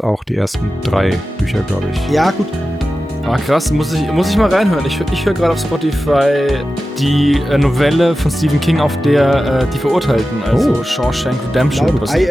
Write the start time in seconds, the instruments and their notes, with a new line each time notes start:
0.54 fingered electric bass E1, tine electric piano B3 E4 F#4 G#4 D#5, clean electric guitar B3 F#4 G#4 D#5, kick, closed hi-hat
0.68 muted clean electric guitar stroke
0.82 fingered electric bass E1, muted clean electric guitar stroke, closed hi-hat
0.96 clean electric guitar B3 F#4 G#4 D#5
1.10 clean electric guitar B3 F#4 G#4 D#5, snare, closed hi-hat
1.25 muted clean electric guitar stroke
1.39 fingered electric bass B1, muted clean electric guitar stroke, kick, closed hi-hat
1.54 clean electric guitar B3 F#4 G#4 D#5, snare
1.67 fingered electric bass F#1, muted clean electric guitar stroke, closed hi-hat
1.82 clean electric guitar B3 F#4 G#4 D#5
1.96 fingered electric bass G#1, clean electric guitar B3 F#4 G#4 D#5, tine electric piano B3 E4 F#4 G#4 E5, kick, closed hi-hat
2.10 muted clean electric guitar stroke
2.24 snare, closed hi-hat
2.39 muted clean electric guitar stroke, snare
2.52 fingered electric bass E2, clean electric guitar B3 F#4 G#4 D#5, closed hi-hat
2.67 muted clean electric guitar stroke
2.80 fingered electric bass D#2, tine electric piano C#4 D#4 G4 A#4 D#5, clean electric guitar C#4 G4 A#4 D#5, kick, closed hi-hat
2.95 muted clean electric guitar stroke
3.09 fingered electric bass D#2, muted clean electric guitar stroke, closed hi-hat
3.23 clean electric guitar C#4 G4 A#4 F5
3.38 clean electric guitar C#4 G4 A#4 D#5, snare, closed hi-hat
3.52 muted clean electric guitar stroke
3.66 fingered electric bass A#2, tine electric piano D#5, muted clean electric guitar stroke, kick, closed hi-hat
3.80 clean electric guitar C#4 G4 A#4 D#5
3.94 fingered electric bass D#2, tine electric piano G5, muted clean electric guitar stroke, closed hi-hat
4.08 clean electric guitar C#4 G4 A#4 D#5
4.22 fingered electric bass F2, clean electric guitar C#4 G4 A#4 F5, tine electric piano C#4 D#4 G4 A#4 D#5, closed hi-hat
4.37 muted clean electric guitar stroke, kick
4.51 tine electric piano A#5, muted clean electric guitar stroke, snare, closed hi-hat
4.66 clean electric guitar C#4 G4 A#4 D#5
4.79 fingered electric bass D#2, clean electric guitar C#4 G4 A#4 D#5, closed hi-hat
4.94 muted clean electric guitar stroke
5.07 fingered electric bass G#1, clean electric guitar B3 F#4 G#4 D#5, tine electric piano B3 D#4 F#4 G#4 D#5, kick, closed hi-hat
5.22 muted clean electric guitar stroke
5.35 fingered electric bass G#1, muted clean electric guitar stroke, closed hi-hat
5.50 clean electric guitar B3 F#4 G#4 D#5, snare
5.64 clean electric guitar B3 F#4 G#4 D#5, snare, closed hi-hat
5.79 muted clean electric guitar stroke
5.92 fingered electric bass D#2, muted clean electric guitar stroke, kick, closed hi-hat
6.07 clean electric guitar B3 F#4 G#4 D#5
6.21 muted clean electric guitar stroke, closed hi-hat
6.35 clean electric guitar B3 F#4 G#4 D#5
6.49 fingered electric bass B1, tine electric piano B3 D#4 F#4 G#4 D#5, clean electric guitar B3 F#4 G#4 D#5, kick, closed hi-hat
6.64 muted clean electric guitar stroke
6.77 snare, closed hi-hat
6.92 muted clean electric guitar stroke
7.05 fingered electric bass F#1, clean electric guitar B3 F#4 G#4 D#5, closed hi-hat
7.20 muted clean electric guitar stroke
7.34 fingered electric bass B1, tine electric piano B3 D4 F#4 A4 D5, clean electric guitar B3 F#4 A4 D5, kick, closed hi-hat
7.49 muted clean electric guitar stroke
7.62 fingered electric bass B1, muted clean electric guitar stroke, kick, closed hi-hat
7.76 clean electric guitar B3 F#4 A4 E5, snare
7.91 clean electric guitar B3 F#4 A4 D5, snare, closed hi-hat
8.05 muted clean electric guitar stroke
8.18 fingered electric bass F#2, muted clean electric guitar stroke, kick, closed hi-hat
8.33 clean electric guitar B3 F#4 A4 D5
8.46 fingered electric bass E2, tine electric piano B3 D4 E4 G#4 D5, muted clean electric guitar stroke, snare
8.61 clean electric guitar B3 E4 G#4 D5
8.75 fingered electric bass F#2, tine electric piano B3 D4 E4 G#4 D5, clean electric guitar B3 E4 G#4 E5, high tom
8.90 muted clean electric guitar stroke
9.04 alto saxophone F#4, muted clean electric guitar stroke, mid tom
9.18 clean electric guitar B3 E4 G#4 D5, mid tom
9.32 fingered electric bass B1, clean electric guitar B3 E4 G#4 D5, alto saxophone G#4, floor tom
9.47 muted clean electric guitar stroke, floor tom
9.60 fingered electric bass E2, tine electric piano F#3 D#4 E4 F#4 B4, clean electric guitar B3 F#4 G#4 D#5, kick, closed hi-hat
9.67 tine electric piano G#3
9.75 muted clean electric guitar stroke, closed hi-hat
9.89 muted clean electric guitar stroke, closed hi-hat
10.03 fingered electric bass C#2, clean electric guitar B3 F#4 G#4 D#5, closed hi-hat
10.17 clean electric guitar B3 F#4 G#4 D#5, alto saxophone B4, snare
10.32 muted clean electric guitar stroke
10.44 fingered electric bass D#2, alto saxophone D#5, muted clean electric guitar stroke, kick, closed hi-hat
10.60 clean electric guitar B3 F#4 G#4 D#5, snare, closed hi-hat
10.75 muted clean electric guitar stroke, closed hi-hat
10.89 clean electric guitar B3 F#4 G#4 D#5
11.02 fingered electric bass D#2, tine electric piano G#3 D#4 E4 F#4 B4, clean electric guitar B3 F#4 G#4 D#5, kick, closed hi-hat
11.17 muted clean electric guitar stroke, closed hi-hat
11.31 tine electric piano G#3 D#4 E4 F#4 C#5, snare
11.45 fingered electric bass B1, muted clean electric guitar stroke
11.59 fingered electric bass D#2, clean electric guitar B3 F#4 G#4 D#5, closed hi-hat
11.73 fingered electric bass E2, muted clean electric guitar stroke, closed hi-hat
11.88 fingered electric bass D#2, tine electric piano G3 A#3 C#4 D#4 A#4, clean electric guitar C#4 G4 A#4 D#5, kick, closed hi-hat
12.02 muted clean electric guitar stroke
12.16 muted clean electric guitar stroke, kick, closed hi-hat